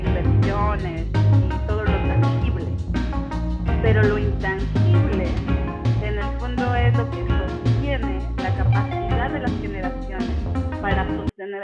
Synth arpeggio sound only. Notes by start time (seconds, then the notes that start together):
0.06 A#3
0.25 C4
0.42 C4
1.14 D#4
1.33 C#4
1.50 D#4
1.86 C4
2.04 C#4
2.22 C#4
2.94 D#4
3.13 C#4
3.31 D#4
3.68 A#3
3.86 C4
4.04 C4
4.77 D#4
4.94 C#4
5.12 D#4
5.48 C#4
5.67 F4
6.21 C#4
6.57 C4
6.94 C#4
7.12 F4
7.30 C#4
7.48 F4
8.03 C#4
8.38 C4
8.75 C#4
8.92 F4
9.11 C4
9.30 D#4
9.84 C4
10.18 A#3
10.55 C4
10.72 D#4
10.91 C4
11.09 D#4